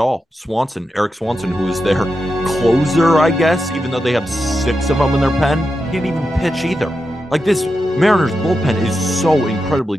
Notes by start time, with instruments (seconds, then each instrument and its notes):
1.25 double bass section F#1, cello section F#2, french horn section F#4, viola section C#5, violin section F#5 A5
2.78 french horn section C#4
4.30 cello section C#2, double bass section C#2, french horn section D#4, viola section C#5, violin section F5 G#5
4.72 french horn section C#4
5.83 double bass section E1, cello section E2, french horn section B3, viola section B4, violin section E5 G5
7.36 double bass section F#1, cello section F#2, french horn section F#4, viola section A4, violin section C#5 F#5
8.24 french horn section A3
8.88 french horn section C#4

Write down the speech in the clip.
all Swanson, Erik Swanson, who was their closer, I guess, even though they have six of them in their pen. He didn't even pitch either. Like this Mariners bullpen is so incredibly